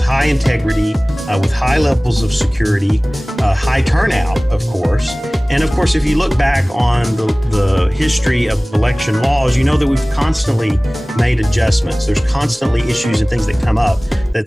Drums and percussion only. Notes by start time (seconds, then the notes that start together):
0.11 closed hi-hat, high conga, low conga
0.21 open hi-hat, muted conga, shaker
0.35 shaker
0.45 kick, snare, closed hi-hat, shaker
0.59 closed hi-hat, muted conga
0.70 open hi-hat, shaker
0.84 closed hi-hat, shaker
0.94 kick, closed hi-hat, shaker
1.09 open hi-hat, muted conga, high conga
1.18 open hi-hat, shaker
1.33 snare, closed hi-hat, shaker
1.43 kick, snare, closed hi-hat, muted conga, shaker
1.58 closed hi-hat
1.67 open hi-hat, low conga, shaker
1.81 low conga, shaker
1.92 kick, closed hi-hat, muted conga, shaker
2.06 closed hi-hat, high conga, low conga
2.16 open hi-hat, shaker
2.30 muted conga, shaker
2.41 kick, snare, closed hi-hat, shaker
2.55 closed hi-hat
2.65 open hi-hat, shaker
2.79 closed hi-hat, muted conga, shaker
2.90 kick, closed hi-hat, shaker
3.04 closed hi-hat, high conga
3.13 open hi-hat, muted conga, shaker
3.28 snare, shaker
3.38 kick, snare, closed hi-hat, shaker
3.53 closed hi-hat
3.63 open hi-hat, muted conga, shaker
3.77 shaker
3.87 kick, closed hi-hat, shaker
4.01 closed hi-hat, muted conga, high conga, low conga
4.11 open hi-hat, shaker
4.26 shaker
4.36 kick, snare, closed hi-hat, shaker
4.50 closed hi-hat, muted conga
4.60 open hi-hat, shaker
4.75 closed hi-hat, shaker
4.85 kick, closed hi-hat, muted conga, shaker
4.99 open hi-hat, high conga
5.09 open hi-hat, shaker
5.23 snare, closed hi-hat, shaker
5.33 kick, snare, closed hi-hat, muted conga, shaker
5.48 closed hi-hat
5.57 open hi-hat, low conga, shaker
5.72 muted conga, low conga, shaker
5.82 kick, closed hi-hat, shaker
5.96 closed hi-hat, high conga, low conga
6.07 open hi-hat, shaker
6.21 muted conga, shaker
6.31 kick, snare, closed hi-hat, shaker
6.45 closed hi-hat
6.55 open hi-hat, muted conga, shaker
6.70 closed hi-hat, shaker
6.80 kick, closed hi-hat, shaker
6.94 closed hi-hat, high conga
7.04 open hi-hat, muted conga, shaker
7.18 snare, closed hi-hat, shaker
7.28 kick, snare, closed hi-hat, shaker
7.42 closed hi-hat, muted conga
7.53 open hi-hat, shaker
7.67 shaker
7.77 kick, closed hi-hat, shaker
7.91 closed hi-hat, high conga, low conga
8.01 open hi-hat, muted conga, shaker
8.17 shaker
8.26 kick, snare, closed hi-hat, shaker
8.40 closed hi-hat, muted conga
8.50 open hi-hat, shaker
8.65 closed hi-hat, shaker
8.75 kick, closed hi-hat, shaker
8.89 open hi-hat, muted conga, high conga
8.99 open hi-hat, shaker
9.13 snare, closed hi-hat, shaker
9.24 kick, snare, closed hi-hat, muted conga, shaker
9.38 closed hi-hat
9.48 open hi-hat, low conga, shaker
9.63 low conga, shaker
9.72 kick, closed hi-hat, muted conga, shaker
9.87 closed hi-hat, high conga, low conga
9.97 open hi-hat, shaker
10.11 muted conga, shaker
10.21 kick, snare, closed hi-hat, shaker
10.35 closed hi-hat
10.46 open hi-hat, shaker
10.59 closed hi-hat, muted conga, shaker
10.70 kick, closed hi-hat, shaker
10.84 closed hi-hat, high conga
10.94 open hi-hat, muted conga, shaker
11.09 snare, closed hi-hat, shaker
11.19 kick, snare, closed hi-hat, shaker
11.33 closed hi-hat
11.43 open hi-hat, muted conga, shaker
11.58 shaker
11.67 kick, closed hi-hat, shaker
11.82 closed hi-hat, muted conga, high conga, low conga
11.91 open hi-hat, shaker
12.06 shaker
12.16 kick, snare, closed hi-hat, shaker
12.30 closed hi-hat, muted conga
12.41 open hi-hat, shaker
12.55 closed hi-hat, shaker
12.65 kick, closed hi-hat, muted conga, shaker
12.79 open hi-hat, high conga
12.89 open hi-hat, shaker
13.04 snare, closed hi-hat, shaker
13.14 kick, snare, closed hi-hat, muted conga, shaker
13.28 closed hi-hat
13.38 open hi-hat, low conga, shaker
13.52 muted conga, low conga, shaker
13.63 kick, closed hi-hat, shaker
13.77 closed hi-hat, high conga, low conga
13.87 kick, open hi-hat, shaker
14.02 muted conga, shaker
14.11 kick, snare, closed hi-hat, shaker
14.26 closed hi-hat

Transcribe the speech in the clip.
high integrity, uh, with high levels of security, uh, high turnout, of course. And of course, if you look back on the, the history of election laws, you know that we've constantly made adjustments. There's constantly issues and things that come up that